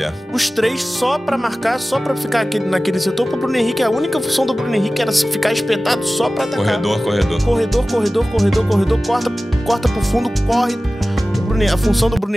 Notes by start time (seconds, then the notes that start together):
Already playing: G2 F3 A#3 D4 G4
0.29 D4
0.62 F3
0.95 G4
1.28 A#3
1.61 D4
1.94 D3 G4 A4
2.10 G4
2.27 D4 C5
2.44 G4
2.60 A4
2.77 A4
2.93 D4 G4
3.10 G4
3.26 F3 G4
3.42 C5
3.59 G4 A4
3.76 A4
3.92 C4 A4
4.08 G4
4.24 D4 G4
4.41 G4
4.58 D3 A4 C5
4.75 G4
4.91 D4 A4
5.09 A4
5.24 G4 A4
5.42 G4
5.57 D4 G4
5.74 C5
5.90 F3 G4
6.07 A4
6.23 G4 C5
6.39 F4 A4
6.55 C4 C5
6.73 G4
6.89 D4 A4
7.07 G4
7.21 G2 G4, kick, shaker
7.38 G1, shaker
7.55 D4
7.71 G1, shaker
7.88 A#3, shaker
8.06 shaker
8.21 G4, kick
8.37 G2, shaker
8.53 F3, kick, cross-stick, shaker
8.72 shaker
8.86 C2 D4
9.04 shaker
9.19 A#3, shaker
9.38 shaker
9.52 D4, kick, mid tom
9.70 shaker
9.86 G2 G4, kick, shaker
10.02 G1, shaker
10.18 D4
10.35 G1, shaker
10.51 A#3, shaker
10.69 shaker
10.84 G4, kick
11.01 G2, shaker
11.17 F3, kick, cross-stick, shaker
11.34 mid tom, shaker
11.49 G1 D4
11.68 shaker
11.83 A#3, shaker
11.99 mid tom, shaker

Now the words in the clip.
é. os três só pra marcar, só pra ficar aquele, naquele setor. Pro Bruno Henrique, a única função do Bruno Henrique era ficar espetado só pra atacar. Corredor, corredor. Corredor, corredor, corredor, corredor, corta, corta pro fundo, corre. O Bruno, a função do Bruno